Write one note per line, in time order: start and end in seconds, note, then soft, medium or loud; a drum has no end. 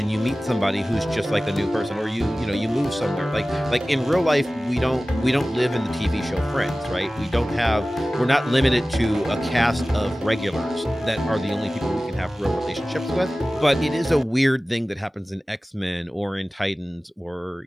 0.00 0.35 A2 medium
0.13 0.28 C4 medium
0.13 0.28 E4 medium
0.13 high conga soft
0.28 0.51 E4 medium
0.28 0.44 E4 medium
0.28 0.46 G4 medium
0.28 0.51 A4 medium
0.28 0.51 C5 medium
0.28 high conga medium
0.28 short guiro medium
0.44 0.57 E2 medium
0.44 0.60 F4 medium
0.44 0.60 A4 medium
0.44 short guiro medium
0.60 0.86 E2 medium
0.60 0.69 E4 medium
0.60 0.68 A4 loud
0.60 cowbell medium
0.60 high conga soft
0.60 long guiro medium
0.77 1.22 E4 medium
0.77 1.21 G4 medium
0.92 1.18 C3 medium
0.92 1.15 E4 medium
0.92 1.15 A4 medium
0.92 1.15 B4 medium
0.92 high conga medium
0.92 short guiro medium
1.08 high conga medium
1.08 short guiro medium
1.24 1.63 D3 medium
1.24 1.85 D4 medium
1.24 1.85 F4 medium
1.24 cowbell loud
1.24 long guiro medium
1.40 high conga soft
1.56 1.79 D4 medium
1.56 1.79 F4 medium
1.56 1.79 A4 medium
1.56 high conga medium
1.56 short guiro medium
1.72 1.85 A2 loud
1.72 short guiro medium
1.88 2.14 A2 loud
1.88 cowbell medium
1.88 high conga soft
1.88 long guiro medium
2.20 2.46 A2 medium
2.20 2.43 D4 medium
2.20 2.43 F4 medium
2.20 2.43 A4 medium
2.20 high conga medium
2.20 low conga medium
2.20 low timbale medium
2.20 short guiro medium
2.36 high conga medium
2.36 short guiro medium
2.52 2.91 G2 medium
2.52 2.60 B3 medium
2.52 2.60 D4 medium
2.52 cowbell loud
2.52 long guiro medium
2.68 2.84 D4 medium
2.68 2.83 F4 medium
2.68 high conga soft
2.84 3.00 D4 medium
2.84 3.07 D4 medium
2.84 2.99 G4 medium
2.84 3.08 G4 medium
2.84 3.08 B4 medium
2.84 high conga medium
2.84 short guiro medium
3.00 3.14 D3 medium
3.00 3.16 F4 medium
3.00 3.15 A4 medium
3.00 short guiro medium
3.16 3.42 D3 loud
3.16 3.32 D4 medium
3.16 3.31 G4 loud
3.16 cowbell medium
3.16 high conga soft
3.16 long guiro medium
3.32 3.77 D4 medium
3.32 3.82 F4 medium
3.32 high conga medium
3.48 3.74 D3 medium
3.48 3.71 D4 medium
3.48 3.71 G4 medium
3.48 3.71 D5 medium
3.48 high conga medium
3.48 short guiro medium
3.64 high conga medium
3.64 short guiro medium
3.81 4.19 A2 medium
3.81 4.41 C4 medium
3.81 4.41 E4 medium
3.81 cowbell loud
3.81 long guiro medium
3.96 high conga soft
4.12 4.35 C4 medium
4.12 4.35 E4 medium
4.12 4.35 A4 medium
4.12 high conga medium
4.12 short guiro medium
4.29 4.41 E2 medium
4.29 short guiro medium
4.44 4.70 E2 loud
4.44 cowbell medium
4.44 high conga soft
4.44 long guiro medium
4.76 5.03 E2 medium
4.76 4.99 C4 medium
4.76 4.99 E4 medium
4.76 4.99 A4 medium
4.76 high conga medium
4.76 low conga medium
4.76 short guiro medium
4.93 short guiro medium
5.08 5.47 A2 medium
5.08 5.24 A3 medium
5.08 5.24 C4 medium
5.08 bombo low medium
5.08 bombo rim medium
5.08 cowbell loud
5.08 long guiro medium
5.25 5.40 C4 medium
5.25 5.40 E4 medium
5.25 high conga soft
5.40 5.63 C4 medium
5.40 5.63 E4 medium
5.40 5.49 E4 medium
5.40 5.48 G4 medium
5.40 5.64 A4 medium
5.40 bombo rim medium
5.40 high conga medium
5.40 short guiro medium
5.56 5.69 E2 medium
5.56 5.72 F4 medium
5.56 5.71 A4 loud
5.56 bombo rim medium
5.56 short guiro medium
5.72 5.98 E2 loud
5.72 5.80 E4 medium
5.72 5.80 A4 medium
5.72 bombo rim medium
5.72 cowbell medium
5.72 high conga soft
5.72 long guiro medium
5.89 6.34 E4 medium
5.89 6.33 G4 medium
5.89 high conga medium
6.04 6.30 E2 medium
6.04 6.27 C4 medium
6.04 6.27 E4 medium
6.04 6.27 A4 medium
6.04 bombo low medium
6.04 bombo rim medium
6.04 high conga medium
6.04 short guiro medium
6.20 bombo rim medium
6.20 high conga medium
6.20 short guiro medium
6.37 6.75 D3 medium
6.37 6.97 D4 medium
6.37 6.97 F4 medium
6.37 bombo low medium
6.37 bombo rim medium
6.37 cowbell loud
6.37 long guiro medium
6.53 high conga soft
6.68 6.91 D4 medium
6.68 6.91 F4 medium
6.68 6.91 A4 medium
6.68 bombo rim medium
6.68 high conga medium
6.68 short guiro medium
6.85 bombo rim medium
6.85 low conga medium
6.85 short guiro medium
7.01 7.26 A2 loud
7.01 bombo rim medium
7.01 cowbell medium
7.01 high conga soft
7.01 long guiro medium
7.17 high conga medium
7.33 7.58 A2 medium
7.33 7.55 D4 medium
7.33 7.55 F4 medium
7.33 7.55 A4 loud
7.33 bombo low medium
7.33 bombo rim medium
7.33 high conga medium
7.33 low conga medium
7.33 short guiro medium
7.49 7.57 D4 medium
7.49 7.56 F4 loud
7.49 bombo rim medium
7.49 high conga medium
7.49 short guiro medium
7.65 8.03 G2 medium
7.65 7.80 D4 medium
7.65 7.82 G4 medium
7.65 bombo low medium
7.65 bombo rim medium
7.65 cowbell loud
7.65 long guiro medium
7.81 8.11 F4 medium
7.81 8.14 A4 loud
7.81 high conga soft
7.97 8.19 D4 medium
7.97 8.20 G4 medium
7.97 8.20 B4 medium
7.97 bombo rim medium
7.97 high conga medium
7.97 short guiro medium
8.13 8.26 D3 medium
8.13 8.43 E4 medium
8.13 8.43 G4 loud
8.13 bombo rim medium
8.13 short guiro medium
8.29 8.54 D3 loud
8.29 bombo rim medium
8.29 cowbell medium
8.29 high conga soft
8.29 long guiro medium
8.45 8.75 B3 medium
8.45 8.75 D4 medium
8.61 8.87 D3 medium
8.61 8.83 D4 medium
8.61 8.83 G4 medium
8.61 8.84 B4 medium
8.61 bombo low medium
8.61 bombo rim medium
8.61 high conga medium
8.61 short guiro medium
8.77 bombo rim medium
8.77 high conga medium
8.77 short guiro medium
8.93 9.31 A2 medium
8.93 9.08 A3 medium
8.93 9.08 C4 medium
8.93 bombo low medium
8.93 bombo rim medium
8.93 cowbell loud
8.93 high timbale loud
8.93 long guiro medium
9.04 high timbale medium
9.09 9.24 C4 medium
9.09 9.24 E4 medium
9.09 high conga soft
9.15 high timbale medium
9.25 9.47 C4 medium
9.25 9.86 C4 medium
9.25 9.47 E4 medium
9.25 9.85 E4 medium
9.25 9.48 A4 medium
9.25 bombo rim medium
9.25 high conga medium
9.25 high timbale medium
9.25 short guiro medium
9.36 low timbale medium
9.41 9.54 E2 medium
9.41 bombo rim medium
9.41 high conga medium
9.41 short guiro medium
9.47 low timbale medium
9.56 9.82 E2 loud
9.56 bombo rim medium
9.56 cowbell medium
9.56 high conga medium
9.56 low timbale medium
9.56 long guiro medium
9.73 low conga medium
9.79 low timbale medium
9.89 10.14 E2 medium
9.89 10.11 C4 medium
9.89 10.12 E4 medium
9.89 10.12 A4 medium
9.89 bombo low medium
9.89 bombo rim medium
9.89 low conga medium
9.89 low timbale medium
9.89 short guiro medium
10.01 low timbale medium
10.05 bombo rim medium
10.05 low conga medium
10.05 short guiro medium
10.11 low timbale medium
10.21 10.46 A2 medium
10.21 10.36 C4 medium
10.21 10.36 E4 medium
10.21 cowbell loud
10.21 high conga soft
10.21 long guiro medium
10.38 10.45 C4 medium
10.38 10.45 E4 medium
10.52 10.78 E2 loud
10.52 10.75 C4 medium
10.52 10.75 E4 medium
10.52 10.83 E4 medium
10.52 10.83 G#4 medium
10.52 10.76 A4 medium
10.52 high conga medium
10.52 short guiro medium
10.69 short guiro medium
10.84 11.10 C3 loud
10.84 11.00 E4 medium
10.84 11.00 A4 loud
10.84 cowbell medium
10.84 high conga soft
10.84 low conga medium
10.84 long guiro medium
11.01 11.09 E4 medium
11.01 11.08 G#4 medium
11.17 11.42 E2 medium
11.17 11.39 C4 medium
11.17 11.39 E4 medium
11.17 11.47 E4 medium
11.17 11.47 A4 medium
11.17 11.40 A4 medium
11.17 high conga medium
11.17 low timbale medium
11.17 short guiro medium
11.33 short guiro medium
11.49 11.74 E2 medium
11.49 11.64 E4 medium
11.49 11.64 G#4 loud
11.49 cowbell loud
11.49 high conga soft
11.49 long guiro medium
11.65 11.95 C4 medium
11.65 11.95 E4 medium
11.81 12.06 B2 loud
11.81 12.03 B3 medium
11.81 12.03 E4 medium
11.81 12.04 G#4 medium
11.81 high conga medium
11.81 short guiro medium
11.97 short guiro medium
12.13 12.38 G#2 medium
12.13 cowbell medium
12.13 high conga soft
12.13 low conga medium
12.13 long guiro medium
12.44 12.71 B2 medium
12.44 12.67 B3 medium
12.44 12.67 E4 medium
12.44 12.67 G#4 medium
12.44 high conga medium
12.44 low conga medium
12.44 low timbale medium
12.44 short guiro medium
12.61 short guiro medium
12.76 13.02 A2 medium
12.76 12.92 C4 medium
12.76 12.91 E4 medium
12.76 cowbell loud
12.76 high conga soft
12.76 long guiro medium
12.93 13.08 C4 medium
12.93 13.08 E4 medium
13.08 13.34 E2 medium
13.08 13.31 A3 medium
13.08 13.31 C4 medium
13.08 13.31 E4 medium
13.08 13.39 E4 medium
13.08 13.42 G#4 medium
13.08 high conga medium
13.08 short guiro medium
13.25 short guiro medium
13.40 13.66 C3 medium
13.40 13.56 E4 medium
13.40 13.57 A4 loud
13.40 cowbell medium
13.40 high conga soft
13.40 low conga medium
13.40 long guiro medium
13.56 13.64 E4 medium
13.56 13.63 G#4 medium
13.72 13.98 E2 medium
13.72 13.95 A3 medium
13.72 13.95 C4 medium
13.72 14.03 E4 medium
13.72 13.95 E4 medium
13.72 14.02 A4 loud
13.72 high conga medium
13.72 low timbale medium
13.72 short guiro medium
13.89 short guiro medium
14.04 14.23 E2 medium
14.04 14.19 E4 medium
14.04 14.21 G#4 medium
14.04 cowbell loud
14.04 high conga soft
14.04 low conga medium
14.04 long guiro medium